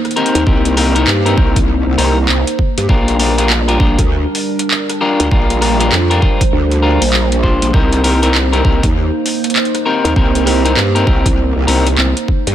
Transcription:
Already playing: A#3 D#4 C5, impact
0.05 cross-stick, closed hi-hat
0.11 closed hi-hat
0.16 C4 D#4 G4 A#4, closed hi-hat
0.26 closed hi-hat
0.35 D#2, closed hi-hat
0.46 C2 C4 D#4 G4 A#4, kick
0.65 closed hi-hat
0.77 C4 D#4 G4 A#4, cross-stick, open hi-hat
0.95 C4 D#4 G4 A#4, closed hi-hat
1.07 G2, clap
1.26 C4 D#4 G4 A#4, closed hi-hat
1.37 C2 C4 D#4 G4 A#4, kick
1.56 kick, closed hi-hat
1.87 C2
1.98 C2 C4 D#4 G4 A#4, open hi-hat
2.29 C2, clap
2.47 closed hi-hat
2.59 kick
2.78 G2, closed hi-hat
2.89 A#1 G3 D4 F4 G4 A#4, kick
3.08 closed hi-hat
3.19 D4 F4 G4 A#4, open hi-hat
3.38 D4 F4 G4 A#4, closed hi-hat
3.50 clap
3.68 D4 F4 G4 A#4, closed hi-hat
3.80 A#1 D4 F4 G4 A#4, kick
3.99 D2, kick, closed hi-hat
4.35 open hi-hat
4.59 closed hi-hat
4.71 clap
4.90 cross-stick, closed hi-hat
5.01 D4 F4 G4 A#4
5.20 D2, closed hi-hat
5.31 A#1 D4 F4 G4 A#4 C5, kick
5.50 closed hi-hat
5.61 D4 F4 G4 A#4, cross-stick, open hi-hat
5.80 D4 F4 G4 A#4, closed hi-hat
5.92 F2, clap
6.10 D4 F4 G4 A#4, closed hi-hat
6.22 D4 F4 G4 A#4, kick
6.41 kick, closed hi-hat
6.53 D2
6.71 closed hi-hat
6.82 D4 F4 G4 A#4
7.02 A#1, closed hi-hat, open hi-hat
7.13 clap
7.32 closed hi-hat
7.43 D4 F4 G4 C5, kick
7.62 A#1, closed hi-hat
7.73 C2 A#3 C4 D#4 G4 A#4 C5, kick
7.92 closed hi-hat
8.04 C4 D#4 G4 A#4, open hi-hat
8.22 C4 D#4 G4 A#4, closed hi-hat
8.35 clap
8.53 C4 D#4 G4 A#4, closed hi-hat
8.64 C2 C4 D#4 G4 A#4, kick
8.83 D#2, kick, closed hi-hat
9.26 open hi-hat
9.44 closed hi-hat
9.50 closed hi-hat
9.56 clap, closed hi-hat
9.65 closed hi-hat
9.75 cross-stick, closed hi-hat
9.86 C4 D#4 G4 A#4
10.04 D#2, closed hi-hat
10.16 C2 C4 D#4 G4 A#4, kick
10.35 closed hi-hat
10.46 C4 D#4 G4 A#4, cross-stick, open hi-hat
10.65 C4 D#4 G4 A#4, closed hi-hat
10.77 G2, clap
10.95 C4 D#4 G4 A#4, closed hi-hat
11.07 C2 C4 D#4 G4 A#4, kick
11.26 kick, closed hi-hat
11.56 C2
11.67 C2 C4 D#4 G4 A#4, open hi-hat
11.87 closed hi-hat
11.98 C2, clap
12.17 closed hi-hat
12.28 kick
12.47 G2, closed hi-hat

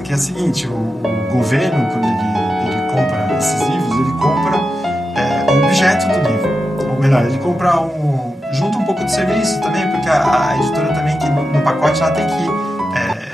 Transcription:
Already playing: F#5
0.00 B1
0.35 F#3 D#4 B4
0.70 F#3 D#4 B4
1.04 F#2 C#5
1.39 F#3 D#4 A4 D#5
1.55 E5
1.72 F#3 D#4 A4 F#5
2.03 F#2 A5
2.19 F#5
2.35 F#3 D#4 A4 G#5
2.50 F#5
2.66 F#3 D#4 A4 F#5
2.97 F#2 D#5
3.13 F#5
3.29 D#3 C4 G#4 E5
3.43 F#5
3.60 D#3 C4 G#4 G#5
3.91 E2 C#6
4.21 G#3 C#4 G#4 B5
4.37 A5
4.53 G#3 C#4 G#4 G#5
4.84 F2 F5
5.16 G#3 C#4 B4 G#5
5.31 F5
5.48 G#3 C#4 B4 C#5
5.63 G#5
5.78 F#2 F#5
5.94 E5
6.09 F#3 C#4 A4 D#5
6.25 C#5
6.44 G#1 F#3 G#3 G#4 C5
6.79 C#3 G#3 G#4 C5
7.16 G#2 C#5
7.55 C#2
8.42 E5
8.61 G#5
8.79 E5
8.97 C#2 F#5
9.13 D#5
9.28 E3 G#3 G#4 E5
9.44 F#5
9.62 E3 G#3 G#4 G#5
9.77 F#5
9.94 C#2 G#5
10.25 E3 G#3 G#4 B5
10.43 A5
10.58 E3 G#3 G#4 G#5
10.73 E5
10.89 D#2 F#5
11.21 F#3 C4 D#4 F5
11.37 C#5
11.54 F#3 C4 D#4 D#5
11.70 C5
11.85 E2 C#5
12.00 E5
12.16 G#3 C#4 G#4 F#5
12.32 G#5
12.47 G#3 C#4 G#4 C#6
12.79 F#2 B5
13.09 A5

